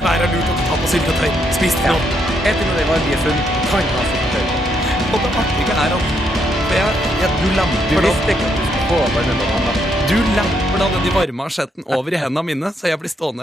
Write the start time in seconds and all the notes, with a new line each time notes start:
Already playing: F#5
0.07 G1 G2, kick
0.24 F#5, mid tom
0.41 D1 D2 F#5, floor tom
0.57 E1 E2 B2 E3, kick, crash
0.67 kick
0.75 E1 E2 B2 E3, kick, ride
0.83 kick
0.91 E1 E2 B2 E3 G4 D5, kick, snare, ride
1.00 kick
1.08 E2 B2 E3 G4 E5, kick, ride
1.18 kick
1.26 E1 E2 B2 E3, kick, ride
1.34 kick
1.42 E1 E2 B2 E3, kick, ride
1.52 kick
1.59 E1 E2 B2 E3, kick, snare, ride
1.68 kick
1.77 E1 E2 B2 E3 B4 G5, kick, ride
1.86 kick
1.94 E1 E2 B2 E3 G4 D5, kick, ride
2.02 kick
2.11 E1 E2 B2 E3 G4 E5, kick, ride
2.19 kick
2.28 E1 E2 B2 E3 G4 E5, kick, snare, ride
2.36 kick
2.44 E1 E2 B2 E3, kick, ride
2.53 kick
2.61 E1 E2 B2 E3, kick, ride
2.70 kick
2.78 E1 E2 B2 E3, kick, ride
2.87 kick
2.95 E1 E2 B2 E3, kick, snare, ride
3.04 kick
3.12 E2 B2 E3, kick, ride
3.21 kick
3.29 B0 B1 F#2 B2 B4 F#5, kick, ride
3.38 kick
3.47 B0 B1 F#2 B2, kick, ride
3.55 kick
3.63 B0 B1 F#2 B2 F#4 D5, kick, snare, ride
3.72 kick
3.80 B1 F#2 B2, kick, ride
3.89 kick
3.97 B0 B1 F#2 B2 B4 E5, kick, ride
4.06 kick
4.14 B0 B1 F#2 B2, kick, ride
4.23 F#4 D5, kick
4.32 B0 B1 F#2 B2, kick, snare, ride
4.40 kick
4.48 B0 B1 F#2 B2 B4 F#5, kick, ride
4.57 kick
4.65 B0 B1 F#2 B2, kick, ride
4.74 kick
4.82 B0 B1 F#2 B2, kick, ride
4.91 kick
4.98 B0 B1 F#2 B2, kick, snare, ride
5.08 kick
5.16 B0 B1 F#2 B2 B4 G5, kick, ride
5.25 kick
5.32 B0 B1 F#2 B2 B4 F#5, kick, ride
5.42 kick
5.49 B0 B1 F#2 B2, kick, ride
5.59 kick
5.66 B0 B1 F#2 B2 B4 F#5, kick, snare, ride
5.75 kick
5.84 B1 F#2 B2, snare
6.00 D1 D2 A2 D3, kick, crash
6.09 kick
6.17 D1 D2 A2 D3, kick, ride
6.27 kick
6.34 D1 D2 A2 D3 F#4 D5, kick, snare, ride
6.44 kick
6.52 D2 A2 D3 A4 E5, kick, ride
6.61 kick
6.69 D1 D2 A2 D3, kick, ride
6.78 kick
6.86 D1 D2 A2 D3, kick, ride
6.95 kick
7.03 D1 D2 A2 D3, kick, snare, ride
7.12 kick
7.20 D1 D2 A2 D3 A4 F#5, kick, ride
7.29 kick
7.36 D1 D2 A2 D3 F#4 D5, kick, ride
7.46 kick
7.54 D1 D2 A2 D3 G4 E5, kick, ride
7.63 kick
7.71 D1 D2 A2 D3 A4 E5, kick, snare, ride
7.80 kick
7.88 D1 D2 A2 D3, kick, ride
7.97 kick
8.06 D1 D2 A2 D3, kick, ride
8.14 kick
8.23 D1 D2 A2 D3, kick, ride
8.31 kick
8.39 B0 D2 A2 D3, kick, snare, ride
8.48 kick
8.56 D2 A2 D3, kick, ride
8.65 kick
8.73 C1 C2 G2 C3 C5 G5, kick, ride
8.81 kick
8.89 C1 C2 G2 C3, kick, ride
8.98 kick
9.06 C1 C2 G2 C3 G4 D5, kick, snare, ride
9.15 kick
9.23 C2 G2 C3, kick, ride
9.32 kick
9.40 C1 C2 G2 C3 E5, kick, ride
9.44 G4
9.49 kick
9.57 C1 C2 G2 C3, kick, ride
9.66 G4 D5, kick
9.74 C1 C2 G2 C3, kick, snare, ride
9.83 kick
9.92 C1 C2 G2 C3, kick, ride
10.01 kick
10.08 F#1 F#2 C#3 F#3 C#5, kick, ride
10.13 E4
10.18 kick
10.26 F#1 F#2 C#3 F#3, kick, ride
10.35 kick
10.43 F#1 F#2 C#3 F#3 A#4 F#5, kick, snare, ride
10.52 kick
10.60 F#1 F#2 C#3 F#3, kick, ride
10.68 kick
10.77 F#1 F#2 C#3 F#3, kick, snare
10.94 F#1 F#2 C#3 F#3, high tom
11.11 F#1 F#2 C#3 F#3, kick, mid tom